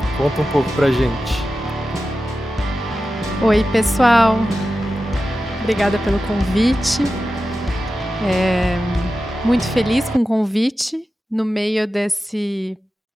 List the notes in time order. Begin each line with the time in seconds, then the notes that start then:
Already playing: F#4 D5 A5
0.02 D1 D2 A2 D3 A3 E4 F#5, kick, crash
0.36 D1
0.67 D1, snare, crash
0.99 kick
1.31 D1, kick, crash
1.63 D1
1.94 D1, snare, crash
2.27 snare
2.58 G1 G2 D3 G3 B3 D4 G4 B4 A5, kick, crash
2.91 D2
3.22 G1, snare, crash
3.54 G1, kick
3.86 G1, kick, crash
4.18 G1
4.50 G1, snare, crash
4.82 F#1
5.13 E1 E2 B2 E3 G3 B3 E4 G5, kick, crash
5.45 E1
5.77 E1, snare, crash
6.09 kick
6.41 E1, kick, crash
6.72 E1, kick
7.04 E1, snare, crash
7.36 snare
7.52 snare
7.67 D1 D2 A2 D3 A3 E4 A4 F#5, kick, crash
7.99 A1
8.31 D1, snare, crash
8.63 D1, kick
8.95 D1, kick, crash
9.27 D1
9.59 D1, snare, crash
9.90 D1, snare
10.06 snare